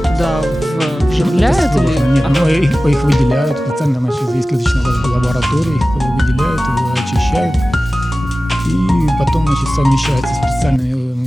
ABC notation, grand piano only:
X:1
M:4/4
L:1/8
Q:1/4=156
K:Bbm
V:1 name="Grand piano"
f d c =A z G F2 | f e d2 c2 B A | B e d B z A F2 | f' e' d'2 c'2 b a |
g' e' d' b z a g2 | f' e' d'2 c'2 b a | b e' d' b z a f2 |]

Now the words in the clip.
туда в- Ну, вживляют? это сложно. или- Нет, ну, Ага. мы их, их выделяют специально, значит, есть клеточная лаб- лаборатория, их выделяют, очищают. И потом, значит, совмещается специальными,